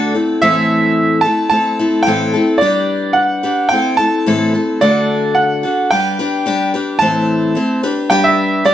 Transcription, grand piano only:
0.00 0.11 D5 medium
0.42 1.21 E5 medium
1.21 1.48 A5 medium
1.50 2.08 A5 medium
2.03 2.43 G5 medium
2.58 3.17 D5 medium
3.13 3.72 F#5 medium
3.69 3.96 G5 medium
3.97 4.49 A5 loud
4.81 5.32 D5 medium
5.35 5.92 F#5 medium
5.91 6.69 G5 medium
6.99 7.78 A5 loud
8.10 8.24 G5 medium
8.24 8.62 E5 medium
8.65 8.74 D5 medium

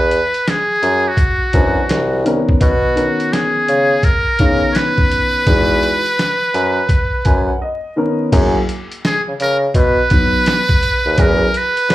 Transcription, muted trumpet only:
0.00 0.51 B4 loud
0.49 1.10 G#4 medium
1.08 2.27 F#4 medium
2.62 3.34 F#4 medium
3.33 4.06 G#4 medium
4.05 4.74 A#4 loud
4.72 7.61 B4 loud
4.72 4.77 C#5 medium
9.06 9.22 G#4 medium
9.42 9.58 A#4 loud
9.77 11.22 B4 loud
11.21 11.59 A#4 loud
11.57 11.95 B4 loud

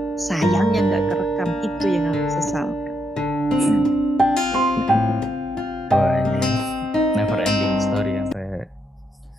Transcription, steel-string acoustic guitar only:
0.00 1.44 A#3 soft
0.00 0.76 D4 soft
0.00 0.41 A#4 soft
0.41 1.09 G2 medium
0.41 3.12 A#4 medium
0.77 1.79 D4 soft
1.10 muted steel-string acoustic guitar stroke soft
1.46 3.17 A#3 soft
1.80 4.18 D4 soft
2.13 2.47 D3 medium
2.47 muted steel-string acoustic guitar stroke medium
3.16 3.84 D3 medium
3.51 4.53 C4 medium
3.85 muted steel-string acoustic guitar stroke medium
4.19 4.36 D4 medium
4.36 5.56 F4 soft
4.54 5.86 C4 soft
4.88 5.21 A2 medium
5.22 muted steel-string acoustic guitar stroke medium
5.57 5.87 F4 soft
5.90 6.58 C3 medium
6.25 6.42 A#3 medium
6.42 7.28 C4 soft
6.59 muted steel-string acoustic guitar stroke medium
6.94 8.30 D#4 medium
7.28 7.46 A#3 medium
7.46 8.32 C4 soft
7.63 7.95 G2 medium
7.96 muted steel-string acoustic guitar stroke medium

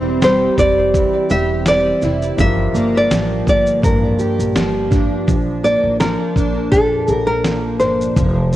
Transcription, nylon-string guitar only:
0.24 0.59 C5 medium
0.59 1.31 D5 loud
1.31 1.64 E5 medium
1.68 2.40 D5 loud
2.40 2.92 E5 loud
2.97 3.48 D5 loud
3.49 3.82 D5 medium
3.84 4.88 A#4 medium
5.64 5.98 D5 medium
6.00 6.71 A#4 medium
6.72 7.13 A4 medium
7.13 7.24 G4 medium
7.27 7.79 A#4 medium
7.80 8.55 C5 medium

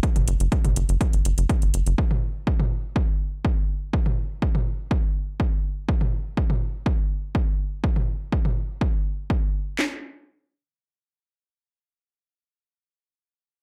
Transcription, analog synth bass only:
0.16 0.24 F#1 medium
0.27 0.37 F#1 loud
0.40 0.49 F#1 medium
0.64 0.73 F#1 medium
0.76 0.85 F#1 loud
0.89 0.97 F#1 medium
1.13 1.22 F#1 medium
1.25 1.34 F#1 medium
1.38 1.46 F#1 medium
1.62 1.71 F#1 medium
1.74 1.83 F#1 medium
1.87 1.95 F#1 medium

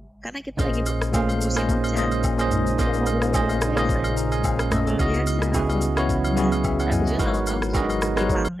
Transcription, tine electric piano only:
0.57 1.03 A#2 medium
0.57 1.04 A#3 medium
0.57 1.04 C#4 medium
0.57 1.04 G#4 medium
0.57 1.05 C5 medium
0.57 1.05 D#5 medium
1.12 1.47 A#2 medium
1.12 1.47 A#3 medium
1.12 1.47 C#4 medium
1.12 1.48 G#4 medium
1.12 1.48 C5 medium
1.12 1.49 F5 medium
1.55 1.88 A#2 medium
1.55 1.89 A#3 medium
1.55 1.89 C#4 medium
1.55 1.89 G#4 medium
1.55 1.90 C5 medium
1.55 1.90 D#5 medium
1.95 2.29 A#2 medium
1.95 2.30 A#3 medium
1.95 2.30 C#4 medium
1.95 2.30 G#4 medium
1.95 2.31 C5 medium
1.95 2.31 D#5 medium
2.37 2.71 A#2 medium
2.37 2.71 A#3 medium
2.37 2.71 C#4 medium
2.37 2.72 G#4 medium
2.37 2.72 C5 medium
2.37 2.73 D#5 medium
2.77 3.23 A#2 medium
2.77 3.24 A#3 medium
2.77 3.24 C#4 medium
2.77 3.25 G#4 medium
2.77 3.25 C5 medium
2.77 3.25 D#5 medium
3.32 3.67 A#2 medium
3.32 3.67 A#3 medium
3.32 3.68 C#4 medium
3.32 3.68 G#4 medium
3.32 3.68 C5 medium
3.32 3.69 D#5 medium
3.75 4.08 A#2 medium
3.75 4.09 A#3 medium
3.75 4.09 C#4 medium
3.75 4.10 G#4 medium
3.75 4.10 C5 medium
3.75 4.10 D#5 loud
4.17 4.31 F5 medium
4.17 4.31 A#5 medium
4.32 4.44 D#5 medium
4.32 4.44 G#5 medium
4.44 4.71 C5 medium
4.44 4.70 F5 medium
4.72 4.87 A#4 medium
4.72 4.86 D#5 medium
4.87 5.14 G#4 medium
4.87 5.13 C#5 medium
4.98 5.44 C#3 medium
4.98 5.44 B3 medium
4.98 5.45 E4 medium
4.98 5.45 F#4 medium
4.98 5.45 D#5 medium
5.53 5.87 C#3 medium
5.53 5.88 B3 medium
5.53 5.88 E4 medium
5.53 5.88 F#4 medium
5.53 5.89 G#4 loud
5.95 6.29 C#3 medium
5.95 6.29 B3 medium
5.95 6.30 E4 medium
5.95 6.30 F#4 medium
5.95 6.30 C#5 loud
6.35 6.70 C#3 medium
6.35 6.70 B3 medium
6.35 6.71 E4 medium
6.35 6.71 F#4 medium
6.35 6.71 G#4 medium
6.65 6.79 B4 medium
6.65 6.79 E5 medium
6.80 6.92 C#5 medium
6.80 6.92 F#5 medium
6.92 7.06 D#5 medium
6.92 7.06 G#5 medium
7.07 7.19 A#4 medium
7.07 7.33 D#5 medium
7.18 7.64 G#3 medium
7.18 7.64 D#4 medium
7.18 7.64 F#4 medium
7.18 7.65 A#4 medium
7.18 7.65 B4 medium
7.18 7.28 C5 medium
7.28 7.69 C#5 medium
7.73 8.07 G#3 medium
7.73 8.08 D#4 medium
7.73 8.08 F#4 medium
7.73 8.08 A#4 medium
7.73 8.09 B4 medium
7.73 8.09 D#5 loud
8.16 8.49 G#3 medium
8.16 8.49 D#4 medium
8.16 8.49 F#4 medium
8.16 8.49 A#4 medium
8.16 8.49 B4 medium
8.16 8.49 C#5 medium

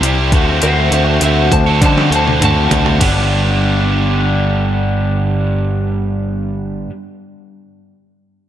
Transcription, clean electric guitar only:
0.63 0.92 C5 medium
0.63 0.91 E5 medium
0.93 1.20 C5 medium
0.93 1.21 E5 medium
1.23 1.50 C5 medium
1.23 1.52 E5 medium
1.52 1.79 C5 medium
1.52 1.81 A5 medium
1.84 2.10 C5 medium
1.84 2.12 A5 medium
2.15 2.41 C5 medium
2.15 2.42 A5 medium
2.45 3.01 A5 medium

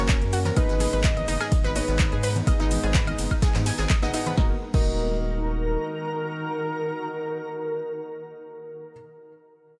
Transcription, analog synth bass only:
0.00 0.23 F#1 medium
0.22 0.51 F#2 loud
0.57 0.87 G#1 loud
0.93 1.23 G#1 loud
1.28 1.37 F#1 medium
1.64 1.81 G#1 medium
1.88 2.14 G#1 medium
2.12 2.42 G#2 loud
2.47 2.78 G#1 loud
2.84 3.13 G#1 loud
3.19 3.27 F#1 medium
3.55 3.71 G#2 loud
3.79 3.87 G#1 loud
4.02 4.10 G#1 loud
4.38 4.51 D#1 loud
4.74 5.76 D#1 loud

